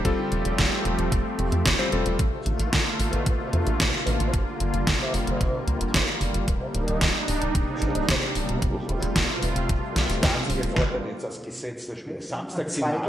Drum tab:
HH |x-xxx-xxx-xxx-xx|x-xxx-oxx-xxx-ox|x-xxx-oxx-xxx-ox|x-xxx-oxx-xxx-ox|
SD |----o-------o---|----o-------o---|----o-------o---|----o-------o---|
BD |o---o---o---o---|o---o---o---o---|o---o---o---o---|o---o---o---o---|

HH |x-xxx-oxx-xxx-ox|----------------|
SD |----o-----o-o---|o---------------|
BD |o---o---o---o---|o---------------|